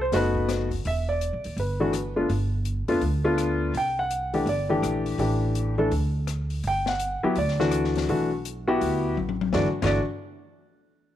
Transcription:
0.01 0.13 C5 medium
0.12 0.81 F#1 medium
0.12 0.67 A3 medium
0.12 0.67 B3 medium
0.12 0.67 D#4 medium
0.12 0.67 F#4 medium
0.12 snare soft
0.12 open hi-hat soft
0.16 0.48 B4 medium
0.35 kick medium
0.49 cross-stick medium
0.49 snare soft
0.49 closed hi-hat medium
0.71 kick medium
0.71 open hi-hat soft
0.85 1.30 E1 medium
0.85 1.08 E5 medium
0.85 open hi-hat soft
1.09 1.54 D5 medium
1.21 closed hi-hat medium
1.33 1.44 B1 medium
1.44 1.56 D#2 medium
1.44 open hi-hat soft
1.57 2.25 G1 medium
1.57 2.13 B4 medium
1.57 open hi-hat soft
1.80 1.92 E3 medium
1.80 1.92 A3 medium
1.80 1.92 D4 medium
1.80 1.92 F#4 medium
1.93 cross-stick medium
1.93 closed hi-hat medium
2.16 2.28 A3 medium
2.16 2.28 B3 soft
2.16 2.28 D4 medium
2.16 2.28 F4 medium
2.29 2.84 G1 medium
2.29 open hi-hat soft
2.65 closed hi-hat soft
2.88 3.01 F1 medium
2.88 3.00 A3 medium
2.88 3.00 B3 medium
2.88 3.01 D4 medium
2.88 3.01 F4 medium
2.88 open hi-hat soft
3.01 3.70 D2 medium
3.01 open hi-hat soft
3.24 3.71 A3 medium
3.24 3.71 B3 medium
3.24 3.72 D4 medium
3.24 3.72 F4 medium
3.38 cross-stick medium
3.38 closed hi-hat medium
3.74 4.43 C2 medium
3.74 3.98 G5 medium
3.74 open hi-hat soft
3.99 4.44 F#5 medium
4.10 closed hi-hat medium
4.33 4.45 E3 medium
4.33 4.45 A3 medium
4.33 4.46 D4 medium
4.33 4.46 G4 medium
4.33 open hi-hat soft
4.46 4.80 G1 medium
4.46 5.03 D5 medium
4.46 open hi-hat soft
4.69 5.16 E3 medium
4.69 5.16 A3 medium
4.69 5.16 D4 medium
4.69 5.17 G4 medium
4.82 5.16 A#1 medium
4.82 cross-stick medium
4.82 closed hi-hat medium
5.06 open hi-hat soft
5.18 5.87 A1 medium
5.18 5.73 E3 medium
5.18 5.73 A3 medium
5.18 5.73 D4 medium
5.18 5.74 G4 medium
5.18 open hi-hat soft
5.55 closed hi-hat medium
5.78 5.90 E3 medium
5.78 5.90 A3 medium
5.78 5.90 D4 medium
5.78 5.90 A4 medium
5.91 6.60 D2 medium
5.91 open hi-hat soft
6.27 cross-stick medium
6.27 closed hi-hat medium
6.50 open hi-hat soft
6.63 7.18 G1 medium
6.63 open hi-hat soft
6.67 6.88 G5 medium
6.86 7.34 F#5 medium
6.86 snare medium
6.99 closed hi-hat medium
7.23 7.35 F#3 medium
7.23 7.35 B3 medium
7.23 7.35 E4 medium
7.23 7.35 G4 medium
7.23 muted upright bass stroke soft
7.36 8.05 D2 medium
7.36 7.92 D5 medium
7.36 open hi-hat soft
7.48 snare soft
7.60 8.06 E3 medium
7.60 8.06 A3 medium
7.60 8.06 D4 medium
7.60 8.06 F#4 medium
7.60 snare soft
7.71 cross-stick medium
7.71 closed hi-hat medium
7.84 snare soft
7.95 snare soft
7.95 open hi-hat soft
8.09 8.77 B1 medium
8.09 8.29 E3 medium
8.09 8.29 A3 medium
8.09 8.29 D4 medium
8.09 8.30 F#4 medium
8.09 open hi-hat soft
8.45 closed hi-hat medium
8.68 9.14 B3 medium
8.68 9.15 E4 medium
8.68 9.14 F#4 medium
8.68 9.15 G4 medium
8.81 9.14 D2 medium
8.81 open hi-hat medium
9.17 9.51 A1 medium
9.17 high tom soft
9.29 high tom medium
9.41 high tom medium
9.53 9.65 G1 medium
9.53 9.67 E3 medium
9.53 9.67 A3 medium
9.53 9.67 D4 medium
9.53 9.67 F#4 medium
9.53 9.66 D5 medium
9.53 kick medium
9.53 snare medium
9.82 9.99 G1 medium
9.82 9.98 E3 medium
9.82 9.99 A3 medium
9.82 9.99 D4 medium
9.82 9.99 F#4 medium
9.82 10.01 D5 medium
9.82 kick medium
9.82 snare medium
9.82 crash medium

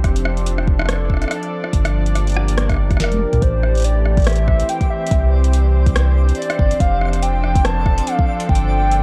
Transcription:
0.00 2.41 C4 medium
0.00 4.10 D4 medium
0.00 0.72 G4 medium
0.00 0.72 C5 medium
0.04 1.25 F1 loud
0.04 3.42 F3 medium
0.04 kick loud
0.04 cross-stick medium
0.04 closed hi-hat medium
0.16 closed hi-hat medium
0.25 cross-stick medium
0.37 closed hi-hat soft
0.46 closed hi-hat medium
0.58 2.41 A4 medium
0.58 cross-stick medium
0.68 kick loud
0.79 4.10 D5 medium
0.79 cross-stick medium
0.82 cross-stick medium
0.86 cross-stick medium
0.89 cross-stick loud
0.89 closed hi-hat medium
0.93 cross-stick soft
0.96 cross-stick soft
1.10 kick medium
1.10 cross-stick soft
1.14 cross-stick soft
1.17 cross-stick soft
1.22 cross-stick soft
1.22 closed hi-hat soft
1.24 cross-stick soft
1.28 cross-stick soft
1.31 cross-stick medium
1.31 closed hi-hat medium
1.43 closed hi-hat soft
1.64 cross-stick medium
1.73 3.01 G1 loud
1.73 kick loud
1.73 closed hi-hat medium
1.85 cross-stick medium
1.85 closed hi-hat medium
1.96 7.48 G4 medium
2.00 3.42 A#3 medium
2.06 closed hi-hat soft
2.15 cross-stick medium
2.15 closed hi-hat medium
2.27 closed hi-hat soft
2.30 closed hi-hat soft
2.32 closed hi-hat soft
2.37 cross-stick medium
2.48 closed hi-hat medium
2.58 cross-stick loud
2.58 closed hi-hat medium
2.69 kick medium
2.69 cross-stick medium
2.69 closed hi-hat soft
2.72 cross-stick soft
2.74 cross-stick soft
2.77 cross-stick soft
2.91 kick loud
2.91 cross-stick soft
2.91 closed hi-hat soft
2.97 3.25 F1 medium
2.97 3.44 A#4 medium
2.97 cross-stick soft
2.97 snare medium
2.97 closed hi-hat medium
3.04 cross-stick medium
3.12 closed hi-hat soft
3.12 high tom soft
3.14 high tom soft
3.16 high tom soft
3.19 high tom medium
3.33 3.39 C2 medium
3.33 closed hi-hat soft
3.33 mid tom medium
3.42 4.63 A1 loud
3.42 6.80 E3 medium
3.42 3.86 C5 loud
3.42 9.02 D5 medium
3.42 kick loud
3.42 closed hi-hat medium
3.63 cross-stick soft
3.72 5.11 A3 medium
3.72 closed hi-hat soft
3.77 closed hi-hat soft
3.80 closed hi-hat soft
3.82 closed hi-hat soft
3.84 4.26 D5 loud
3.84 closed hi-hat medium
4.06 cross-stick soft
4.17 9.02 C4 medium
4.17 9.02 C5 medium
4.17 kick loud
4.17 closed hi-hat soft
4.20 closed hi-hat soft
4.22 closed hi-hat soft
4.24 cross-stick loud
4.24 closed hi-hat soft
4.27 4.71 E5 loud
4.27 closed hi-hat medium
4.30 closed hi-hat soft
4.33 closed hi-hat soft
4.36 closed hi-hat soft
4.48 kick loud
4.48 cross-stick soft
4.60 closed hi-hat medium
4.69 4.90 G5 loud
4.69 closed hi-hat medium
4.81 kick loud
4.81 closed hi-hat soft
4.90 5.29 E5 loud
5.07 closed hi-hat medium
5.11 6.32 C2 loud
5.11 kick loud
5.11 closed hi-hat medium
5.44 closed hi-hat medium
5.53 closed hi-hat medium
5.86 9.02 D4 loud
5.86 kick loud
5.86 closed hi-hat medium
5.96 cross-stick loud
5.96 closed hi-hat medium
6.29 closed hi-hat soft
6.35 6.82 D5 loud
6.35 closed hi-hat soft
6.42 closed hi-hat soft
6.50 cross-stick medium
6.50 closed hi-hat soft
6.59 6.73 G1 loud
6.59 kick loud
6.71 closed hi-hat medium
6.80 8.01 F1 loud
6.80 9.02 F3 medium
6.80 7.24 F5 loud
6.80 kick loud
6.80 closed hi-hat medium
7.01 cross-stick soft
7.05 cross-stick soft
7.08 cross-stick soft
7.13 cross-stick soft
7.13 closed hi-hat medium
7.16 cross-stick soft
7.19 7.66 G5 loud
7.19 cross-stick soft
7.19 closed hi-hat medium
7.44 cross-stick soft
7.55 9.02 A4 medium
7.55 kick loud
7.55 closed hi-hat medium
7.65 8.08 A5 loud
7.65 cross-stick loud
7.65 closed hi-hat medium
7.86 kick loud
7.86 cross-stick soft
7.98 closed hi-hat medium
8.07 8.49 F5 loud
8.07 closed hi-hat medium
8.19 kick loud
8.40 closed hi-hat medium
8.49 9.02 G1 loud
8.49 9.02 G5 loud
8.49 kick loud
8.55 closed hi-hat medium
8.70 9.02 A#3 medium
8.92 closed hi-hat medium

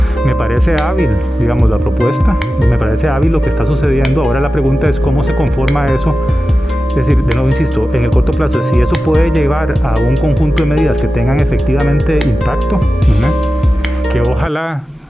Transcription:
0.00 0.55 C2 loud
0.00 3.19 C4 medium
0.00 3.19 D#4 medium
0.00 0.86 A#4 medium
0.00 0.16 C5 medium
0.00 6.45 C5 medium
0.00 1.60 D5 medium
0.00 6.45 D5 medium
0.17 2.00 C5 medium
0.57 1.55 C2 loud
0.57 kick loud
0.78 finger snap loud
0.98 2.61 A#4 medium
1.59 1.79 C2 loud
1.59 kick loud
1.80 2.02 C2 loud
2.00 2.20 C3 medium
2.00 3.98 C5 medium
2.20 2.42 C2 loud
2.20 kick medium
2.41 2.53 C3 loud
2.41 finger snap loud
2.51 2.61 C2 loud
2.61 3.20 C2 loud
2.61 3.43 A#4 medium
2.61 kick medium
3.23 3.81 A#1 loud
3.23 6.46 A#3 medium
3.23 6.46 F4 medium
3.23 6.46 G#4 medium
3.23 kick loud
3.43 5.26 A#4 medium
3.84 4.82 A#1 loud
3.84 kick medium
4.05 finger snap loud
4.24 6.51 G#4 medium
4.86 5.05 A#1 loud
4.86 kick loud
5.06 5.45 A#1 loud
5.27 7.39 A#4 medium
5.47 5.86 A#1 loud
5.47 kick medium
5.68 finger snap loud
5.87 6.27 A#1 loud
5.87 6.69 C5 medium
5.87 kick medium
6.29 6.48 F2 loud
6.29 8.13 D5 medium
6.29 kick loud
6.49 7.08 C2 loud
6.49 9.72 C4 medium
6.49 9.72 D#4 medium
6.49 12.98 C5 medium
6.49 9.72 D5 medium
6.49 12.98 D5 medium
6.49 kick loud
6.49 closed hi-hat medium
6.69 8.53 C5 medium
6.69 closed hi-hat medium
6.90 closed hi-hat medium
7.10 8.08 C2 loud
7.10 kick medium
7.10 closed hi-hat medium
7.31 finger snap loud
7.31 closed hi-hat medium
7.51 9.14 A#4 medium
7.51 closed hi-hat medium
7.72 closed hi-hat medium
8.12 8.32 C2 loud
8.12 kick loud
8.12 closed hi-hat medium
8.33 8.55 C2 loud
8.33 closed hi-hat medium
8.53 8.73 C3 loud
8.53 10.51 C5 medium
8.53 closed hi-hat medium
8.74 8.96 C2 loud
8.74 kick medium
8.74 closed hi-hat medium
8.94 9.06 C3 loud
8.94 finger snap loud
8.94 closed hi-hat medium
9.04 9.14 C2 loud
9.14 9.73 C2 loud
9.14 9.96 A#4 medium
9.14 kick medium
9.14 closed hi-hat medium
9.35 closed hi-hat medium
9.76 10.34 A#1 loud
9.76 12.99 A#3 medium
9.76 12.99 F4 medium
9.76 12.99 G#4 medium
9.76 12.99 D5 medium
9.76 kick loud
9.76 closed hi-hat medium
9.96 11.80 A#4 medium
9.96 closed hi-hat medium
10.16 closed hi-hat medium
10.37 11.35 A#1 loud
10.37 kick loud
10.37 closed hi-hat medium
10.57 finger snap loud
10.57 closed hi-hat medium
10.77 13.04 G#4 medium
10.77 closed hi-hat medium
10.98 closed hi-hat medium
11.39 11.58 A#1 loud
11.39 kick loud
11.39 closed hi-hat medium
11.59 11.98 A#1 loud
11.59 closed hi-hat medium
11.80 13.92 A#4 medium
11.80 closed hi-hat medium
12.00 12.39 A#1 loud
12.00 kick medium
12.00 closed hi-hat medium
12.21 finger snap loud
12.21 closed hi-hat medium
12.41 12.80 A#1 loud
12.41 13.22 C5 medium
12.41 kick medium
12.41 closed hi-hat medium
12.61 closed hi-hat medium
12.82 13.01 F2 loud
12.82 14.47 D5 medium
12.82 kick medium
13.02 13.61 C2 loud
13.02 14.47 C4 medium
13.02 14.47 D#4 medium
13.02 14.47 C5 medium
13.02 14.47 D5 medium
13.02 kick loud
13.02 closed hi-hat medium
13.02 crash loud
13.22 14.47 C5 medium
13.22 closed hi-hat medium
13.43 closed hi-hat medium
13.63 14.47 C2 loud
13.63 kick loud
13.63 closed hi-hat medium
13.84 finger snap loud
13.84 closed hi-hat medium
14.04 14.47 A#4 medium
14.04 closed hi-hat medium
14.25 closed hi-hat medium

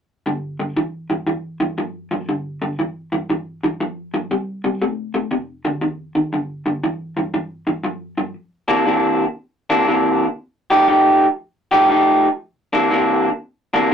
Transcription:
0.26 0.56 G2 medium
0.26 0.56 D3 medium
0.60 0.75 G2 medium
0.60 0.75 D3 medium
0.77 1.06 G2 medium
0.77 1.07 E3 medium
1.10 1.25 G2 medium
1.10 1.26 E3 medium
1.27 1.57 G2 medium
1.27 1.57 E3 medium
1.60 1.76 G2 medium
1.60 1.76 E3 medium
1.78 2.08 G2 medium
1.78 2.08 F3 medium
2.11 2.27 G2 medium
2.11 2.27 F3 medium
2.29 2.58 G2 medium
2.29 2.58 D3 medium
2.62 2.77 G2 medium
2.62 2.77 D3 medium
2.79 3.09 G2 medium
2.79 3.09 E3 medium
3.12 3.28 G2 medium
3.12 3.28 E3 medium
3.30 3.59 G2 medium
3.30 3.60 E3 medium
3.64 3.79 G2 medium
3.64 3.79 E3 medium
3.80 4.10 G2 medium
3.80 4.10 F3 medium
4.14 4.29 G2 medium
4.14 4.29 F3 medium
4.31 4.61 C3 medium
4.31 4.61 G3 medium
4.64 4.80 C3 medium
4.64 4.80 G3 medium
4.82 5.11 C3 medium
4.82 5.12 A3 medium
5.14 5.30 C3 medium
5.14 5.30 A3 medium
5.31 5.61 F2 medium
5.31 5.62 C3 medium
5.65 5.80 F2 medium
5.65 5.81 D3 medium
5.81 6.12 F2 medium
5.81 6.12 D#3 medium
6.15 6.31 F2 medium
6.15 6.31 D#3 medium
6.33 6.63 G2 medium
6.33 6.63 D3 medium
6.66 6.81 G2 medium
6.66 6.82 D3 medium
6.84 7.13 G2 medium
6.84 7.14 E3 medium
7.17 7.32 G2 medium
7.17 7.32 E3 medium
7.34 7.64 G2 medium
7.34 7.64 E3 medium
7.67 7.82 G2 medium
7.67 7.83 E3 medium
7.84 8.14 G2 medium
7.84 8.14 F3 medium
8.18 8.33 G2 medium
8.18 8.33 F3 medium
8.68 8.84 C3 medium
8.68 8.85 E3 medium
8.68 8.85 A#3 medium
8.68 8.85 D4 medium
8.86 9.24 C3 medium
8.86 9.24 E3 medium
8.86 9.24 A#3 medium
8.86 9.24 D4 medium
9.70 9.86 C3 medium
9.70 9.86 E3 medium
9.70 9.87 A#3 medium
9.70 9.87 D4 medium
9.87 10.25 C3 medium
9.87 10.25 E3 medium
9.87 10.26 A#3 medium
9.87 10.26 D4 medium
10.70 10.86 F3 medium
10.70 10.86 A3 medium
10.70 10.87 D#4 medium
10.70 10.87 G4 medium
10.87 11.26 F3 medium
10.87 11.26 A3 medium
10.87 11.26 D#4 medium
10.87 11.26 G4 medium
11.71 11.88 F3 medium
11.71 11.88 A3 medium
11.71 11.89 D#4 medium
11.71 11.88 G4 loud
11.89 12.27 F3 medium
11.89 12.27 A3 medium
11.89 12.27 D#4 medium
11.89 12.27 G4 medium
12.73 12.89 C3 medium
12.73 12.90 E3 medium
12.73 12.90 A#3 medium
12.73 12.90 D4 medium
12.90 13.28 C3 medium
12.90 13.28 E3 medium
12.90 13.29 A#3 medium
12.90 13.29 D4 medium
13.74 13.89 C3 medium
13.74 13.90 E3 medium
13.74 13.90 A#3 medium
13.74 13.90 D4 medium
13.90 13.94 C3 medium

